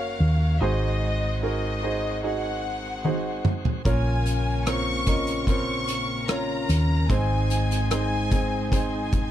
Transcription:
Already playing: fingered electric bass F#1, tonewheel organ A#3 C#4 F#4, grand piano C#4 F#4 A#4 C#5 D#5, violin section F5
0.20 fingered electric bass D#2
0.61 fingered electric bass G#1, grand piano G#2 D#4 F#4 G#4 C5, tonewheel organ G#3 C4, violin section D#5
1.42 grand piano D#4 F#4 G#4 A#4, violin section D#5
1.83 grand piano D#4 F#4 G#4 C5
2.23 grand piano D#4 F#4 G#4 D#5, violin section F#5
3.04 grand piano D#4 F#4 G#4 C5, high tom
3.44 fingered electric bass F1, mid tom
3.65 floor tom
3.85 fingered electric bass A#1, grand piano A#2 C#4 F4 A#4 C#5, clean electric guitar A#2 A#4, tonewheel organ C#3 A#3 F4, violin section G#5, kick, closed hi-hat
4.26 clean electric guitar C#4, closed hi-hat
4.66 grand piano C4 C#4 F4 A#4, clean electric guitar C#4 F4 A#4, violin section C#6, cross-stick, closed hi-hat
5.06 grand piano C#4 F4 A#4 D#5, clean electric guitar F4, kick, closed hi-hat
5.27 closed hi-hat
5.47 grand piano C4 C#4 F4 A#4, clean electric guitar A#4, violin section C#6, kick, closed hi-hat
5.88 closed hi-hat
6.28 grand piano C#4 F4 A#4 C#5, clean electric guitar C#4 F4 A#4, violin section A#5, cross-stick, closed hi-hat
6.69 fingered electric bass D#2, closed hi-hat
7.09 fingered electric bass G#1, grand piano G#2 C4 D#4 G#4 C5, clean electric guitar G#2 C5, tonewheel organ G#3 C4 D#4, violin section G#5, kick, closed hi-hat
7.50 clean electric guitar C4, closed hi-hat
7.71 closed hi-hat
7.90 grand piano C4 D#4 G#4 C5, clean electric guitar C4 D#4 C5, violin section G#5, cross-stick, closed hi-hat
8.31 grand piano C4 D#4 G#4 D#5, clean electric guitar D#4, kick, closed hi-hat
8.71 grand piano C4 D#4 G#4 C5, clean electric guitar C5, violin section G#5, kick, closed hi-hat
9.12 kick, closed hi-hat

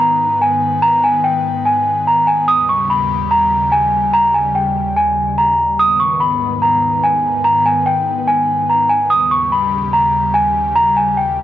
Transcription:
Already playing: analog synth pad G#2 D#3 B3
0.00 celesta A#5
0.41 celesta G#5
0.82 celesta A#5
1.04 celesta G#5
1.24 celesta G5
1.65 celesta G#5
2.07 celesta A#5
2.27 celesta G#5
2.48 analog synth pad D#2 C#3 G3, celesta D#6
2.69 celesta C#6
2.90 celesta B5
3.31 celesta A#5
3.72 celesta G#5
4.13 celesta A#5
4.34 celesta G#5
4.55 celesta G5
4.96 celesta G#5
5.38 celesta A#5
5.79 analog synth pad G#2 D#3 B3, celesta D#6
6.00 celesta C#6
6.20 celesta B5
6.62 celesta A#5
7.04 celesta G#5
7.44 celesta A#5
7.66 celesta G#5
7.86 celesta G5
8.27 celesta G#5
8.69 celesta A#5
8.89 celesta G#5
9.10 analog synth pad D#2 C#3 G3, celesta D#6
9.31 celesta C#6
9.52 celesta B5
9.93 celesta A#5
10.34 celesta G#5
10.76 celesta A#5
10.96 celesta G#5
11.17 celesta G5

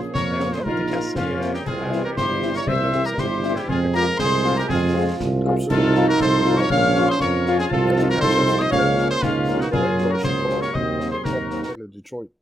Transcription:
Already playing: trombone section F3 A#3, euphonium C#4, woodwind section G#4
0.14 tuba F2, euphonium A#3, woodwind section A#4, cornet C#5, piccolo C#6, concert bass drum, snare
0.39 french horn section A#3 C#4 F4, snare
0.53 woodwind section G#4, cornet C5, piccolo C6, snare
0.64 tuba A#1, euphonium D#4, woodwind section F4, cornet A#4, piccolo A#5, concert bass drum
0.89 french horn section A#3 C#4 F4, snare
1.16 tuba F2, euphonium C#4, woodwind section C#4, cornet F4, piccolo F5, concert bass drum, snare
1.40 french horn section A#3 C#4 F4, snare
1.54 woodwind section D#4, cornet G4, piccolo G5, snare
1.66 tuba C2, trombone section E3 G3, euphonium C4, woodwind section F4, cornet G#4, piccolo G#5, concert bass drum, crash
1.90 french horn section G3 C4 E4, snare
2.04 woodwind section G4, cornet A#4, piccolo A#5
2.16 tuba G1, euphonium E4, woodwind section G4, cornet C5, piccolo C6, concert bass drum, snare
2.42 french horn section G3 C4 E4, snare
2.55 woodwind section A#4, cornet C#5, piccolo C#6, snare
2.67 tuba C2, woodwind section C5, cornet E5, piccolo E6, concert bass drum
2.92 french horn section G3 C4 E4, snare
3.05 woodwind section G4, cornet A#4, piccolo A#5
3.17 tuba G1, euphonium E4, woodwind section G4, cornet C5, piccolo C6, concert bass drum, snare
3.43 french horn section G3 C4 E4, snare
3.56 woodwind section E4, cornet G4, piccolo G5, snare
3.68 tuba F2, trombone section F3 G#3, euphonium C4, woodwind section F4, cornet G#4, piccolo G#5, concert bass drum
3.93 french horn section G#3 C4 F4, woodwind section G4, cornet A#4, piccolo A#5, snare
4.17 tuba C2, euphonium G#3, woodwind section G#4, cornet C5, piccolo C6, concert bass drum, snare
4.43 french horn section G#3 C4 F4, snare
4.56 woodwind section G4, cornet A#4, piccolo A#5, snare
4.68 tuba F2, euphonium C4, woodwind section F4, cornet G#4, piccolo G#5, concert bass drum, snare
4.94 french horn section G#3 C4 F4, euphonium F4
5.20 tuba C2, concert bass drum, snare
5.44 french horn section G#3 C4 F4
5.69 tuba C2, trombone section F3 D#4, euphonium D#4, woodwind section F4, cornet A4, piccolo A5, concert bass drum, crash
5.95 french horn section F3 D#4 F4, snare
6.08 woodwind section F#4, cornet A#4, piccolo A#5
6.19 tuba C2, woodwind section A4, cornet C5, piccolo C6, concert bass drum, snare
6.45 french horn section F3 D#4 F4, snare
6.56 woodwind section A#4, piccolo C#6, snare
6.60 cornet C#5
6.69 tuba A#1, euphonium C#4, trombone section C#4, woodwind section C#5, cornet F5, piccolo F6, concert bass drum
6.95 french horn section F3 C#4 F4, snare
7.08 woodwind section G#4, cornet C5, piccolo C6
7.20 tuba F2, euphonium F4, woodwind section A#4, cornet C#5, piccolo C#6, concert bass drum, snare
7.46 french horn section F3 C#4 F4, snare
7.57 woodwind section F4, cornet G#4, piccolo G#5, snare
7.70 tuba C2, trombone section F3 C4, euphonium F4, woodwind section F4, cornet A4, piccolo A5, concert bass drum
7.96 french horn section F3 C4 D#4, snare
8.09 woodwind section F#4, cornet A#4, piccolo A#5
8.21 tuba C2, euphonium D#4, woodwind section A4, cornet C5, piccolo C6, concert bass drum, snare
8.46 french horn section F3 C4 D#4, snare
8.59 woodwind section C5, cornet D#5, piccolo D#6, snare
8.71 tuba C#2, trombone section A#3, euphonium C#4, woodwind section C#5, cornet F5, piccolo F6, concert bass drum
8.97 french horn section F3 A#3 C#4, snare
9.10 woodwind section G#4, cornet C5, piccolo C6
9.22 tuba C#2, woodwind section C#4, euphonium D#4, cornet F4, piccolo F5, concert bass drum, snare
9.47 french horn section F3 A#3 C#4, snare
9.60 woodwind section D#4, cornet F#4, piccolo F#5, snare
9.72 tuba F#2, trombone section F#3, euphonium C#4, woodwind section F4, cornet G#4, piccolo G#5, concert bass drum, crash
9.98 french horn section F#3 A#3 C#4, snare
10.10 woodwind section F#4, cornet A#4, piccolo A#5
10.23 tuba C#2, woodwind section G#4, cornet C5, piccolo C6, concert bass drum, snare
10.49 french horn section F#3 A#3 C#4, snare
10.62 woodwind section A#4, cornet C#5, piccolo C#6, snare
10.73 tuba D#2, trombone section C4, euphonium C4, woodwind section C5, cornet D#5, piccolo D#6, concert bass drum
10.99 french horn section F#3 A#3 C4, snare
11.11 woodwind section G#4, cornet C5, piccolo C6
11.23 tuba D#2, euphonium D#4, woodwind section F#4, cornet A#4, piccolo A#5, concert bass drum, snare
11.50 french horn section F#3 A#3 C4, snare
11.63 woodwind section F#4, cornet A#4, piccolo A#5, snare

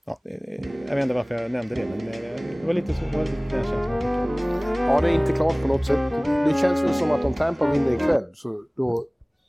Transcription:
0.58 grand piano C2 C3
0.63 grand piano A#3 F4, kick, ride
0.69 grand piano G4
0.87 ride
1.01 hi-hat pedal, ride
1.38 ride
1.62 ride
1.73 grand piano C2 C3 G#3 D#4, kick, ride
1.78 grand piano F4 G4
2.00 ride
2.13 hi-hat pedal, ride
2.31 grand piano G#4
2.36 grand piano C3 G3 C4 D#4 F4, ride
2.51 grand piano A#4
2.63 high tom
2.70 grand piano C5
2.76 high tom
2.88 upright bass F1, kick, crash
3.13 grand piano G#3 C4 D#4 G4, ride
3.26 hi-hat pedal, ride
3.50 trombone G3, trumpet D#4, ride
3.63 trombone G#3, trumpet F4, ride
3.88 trombone A#3, trumpet G4
4.00 upright bass G1, trombone B3, trumpet G4, kick, ride
4.24 trombone D3, grand piano A3 B3 D4 F4
4.28 trumpet B3
4.37 trombone F3, trumpet D4, hi-hat pedal, ride
4.61 trombone A3, trumpet F4, ride
4.75 trombone B3, trumpet G4, hi-hat pedal, ride
4.98 trombone G3, trumpet D#4, muted upright bass stroke, kick, ride
5.11 upright bass C2, grand piano A#3 C4 D#4 G4
5.49 grand piano A#3 C4 D#4 G4, snare, hi-hat pedal, ride
5.74 kick, ride
5.87 trombone C4, trumpet G4, ride
6.10 upright bass D#2, trombone A#3, trumpet G4
6.23 upright bass E2, trombone D4, trumpet B4, kick, ride
6.48 trombone C#4, trumpet G#4
6.62 ride
6.86 grand piano G#3 B3 D4 F#4, snare
6.99 trombone B3, trumpet G#4, hi-hat pedal, ride
7.23 upright bass D2
7.36 upright bass D#2, kick, ride
7.61 trombone D4, trumpet A#4
7.74 trombone A#3, trumpet G4, hi-hat pedal, ride
7.97 grand piano G3 A#3 D4 F4, trombone D#4, trumpet C5, ride
8.10 upright bass D2, trombone C4, trumpet G4

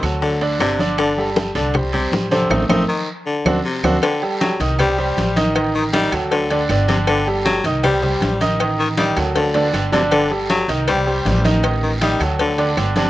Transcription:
0.02 upright bass D2, grand piano F#3 F#4 A4, high bongo, high conga, high timbale, short guiro, claves
0.22 baritone saxophone D3, high bongo, high conga, long guiro
0.41 grand piano D3 D4 D5, high bongo, high conga, high timbale
0.60 upright bass G1, baritone saxophone C3, grand piano D3 D4 D5, high bongo, low bongo, high conga, high timbale, low timbale, short guiro, claves
0.79 grand piano D3 D4 D5, high bongo, high conga, short guiro
0.98 baritone saxophone D3, high bongo, high conga, high timbale, long guiro, claves
1.17 grand piano G3 G4 A4, high conga
1.36 high bongo, high conga, high timbale, short guiro
1.55 upright bass C2, baritone saxophone D3, grand piano D3 D4 D5, high conga, high timbale, short guiro
1.74 grand piano G3 G4 C5, high bongo, high conga, low conga, high timbale, long guiro, claves
1.93 baritone saxophone C3, grand piano G3 G4 C5, high conga, low conga, high timbale
2.12 upright bass A1, high bongo, low bongo, high conga, low timbale, short guiro
2.31 grand piano C3 C4 C5, baritone saxophone D3, high conga, high timbale, short guiro
2.50 upright bass A1, grand piano A3 C4 D#4, low bongo, high conga, high timbale, long guiro, claves
2.69 upright bass A1, grand piano A3 C4 D#4, low bongo, high conga, high timbale, long guiro, claves
2.89 baritone saxophone D#3
3.26 baritone saxophone D3
3.45 upright bass D2, grand piano C4 D4 F#4, low bongo, high conga, high timbale, long guiro, claves
3.65 baritone saxophone C3
3.83 upright bass D2, grand piano C4 D4 F#4, low bongo, high conga, high timbale, long guiro, claves
4.02 baritone saxophone D3, cowbell, high conga, low agogo, long guiro, claves
4.22 grand piano G3 G4 A4, high conga, low agogo
4.40 baritone saxophone F#3, cowbell, high conga, low agogo, short guiro
4.60 upright bass C2, grand piano D#3 D#4 D#5, cowbell, high conga, short guiro
4.79 baritone saxophone G3, grand piano G3 G4 C5, cowbell, high conga, low conga, low agogo, long guiro, claves
4.98 grand piano G3 G4 C5, high conga, low agogo
5.17 upright bass A1, cowbell, high conga, low timbale, short guiro
5.36 grand piano D#3 D#4 D#5, cowbell, high conga, low agogo, short guiro
5.55 grand piano D#3 D#4 D#5, cowbell, high conga, low agogo, long guiro, claves
5.75 baritone saxophone D#3, high conga
5.93 grand piano D#3 D#4 D#5, baritone saxophone G3, cowbell, high conga, low agogo, short guiro
6.12 upright bass D2, grand piano F#3 F#4 A4, cowbell, high conga, low agogo, short guiro, claves
6.31 baritone saxophone D3, cowbell, high conga, long guiro
6.50 grand piano D3 D4 D5, cowbell, high conga, low agogo
6.69 upright bass G1, grand piano D3 D4 D5, cowbell, high conga, low timbale, low agogo, short guiro, claves
6.88 baritone saxophone C3, grand piano D3 D4 D5, cowbell, high conga, low agogo, short guiro
7.07 baritone saxophone D3, cowbell, high conga, low agogo, long guiro, claves
7.26 grand piano G3 G4 A4, high conga, low agogo
7.45 baritone saxophone F#3, cowbell, high conga, low agogo, short guiro
7.64 upright bass C2, grand piano D#3 D#4 D#5, cowbell, high conga, short guiro
7.83 baritone saxophone G3, grand piano G3 G4 C5, cowbell, high conga, low conga, low agogo, long guiro, claves
8.02 grand piano G3 G4 C5, high conga, low conga, low agogo
8.21 upright bass A1, cowbell, high conga, short guiro
8.41 grand piano D#3 D#4 D#5, cowbell, high conga, low agogo, short guiro
8.60 grand piano D#3 D#4 D#5, cowbell, high conga, low agogo, long guiro, claves
8.79 baritone saxophone D#3, high conga
8.97 grand piano D#3 D#4 D#5, baritone saxophone G3, cowbell, high conga, low agogo, short guiro
9.16 upright bass D2, grand piano F#3 F#4 A4, cowbell, high conga, high timbale, low agogo, short guiro, claves
9.35 baritone saxophone D3, cowbell, high conga, high timbale, long guiro
9.54 grand piano D3 D4 D5, cowbell, high conga, low timbale, low agogo
9.73 upright bass G1, grand piano D3 D4 D5, cowbell, high conga, low timbale, low agogo, short guiro, claves
9.92 baritone saxophone C3, grand piano D3 D4 D5, cowbell, high conga, low timbale, low agogo, short guiro
10.11 baritone saxophone D3, cowbell, high conga, low agogo, long guiro, claves
10.30 grand piano G3 G4 A4, high conga, low agogo
10.50 baritone saxophone F#3, cowbell, high conga, low agogo, short guiro
10.68 upright bass C2, grand piano D#3 D#4 D#5, cowbell, high conga, short guiro
10.88 grand piano G3 G4 C5, baritone saxophone G3, cowbell, high conga, low conga, low agogo, long guiro, claves
11.06 grand piano G3 G4 C5, high conga, low agogo
11.25 upright bass A1, cowbell, high conga, low timbale, short guiro
11.44 grand piano D#3 D#4 D#5, cowbell, high conga, low agogo, short guiro
11.63 grand piano D#3 D#4 D#5, cowbell, high conga, low agogo, long guiro, claves
11.83 baritone saxophone D#3, high conga
12.01 grand piano D#3 D#4 D#5, baritone saxophone G3, cowbell, high conga, low agogo, short guiro
12.20 upright bass D2, grand piano F#3 F#4 A4, cowbell, high conga, low agogo, short guiro, claves
12.39 baritone saxophone D3, cowbell, high conga, long guiro
12.58 grand piano D3 D4 D5, cowbell, high conga, low agogo
12.77 upright bass G1, grand piano D3 D4 D5, cowbell, high conga, low timbale, low agogo, short guiro, claves
12.96 baritone saxophone C3, grand piano D3 D4 D5, cowbell, high conga, low agogo, short guiro

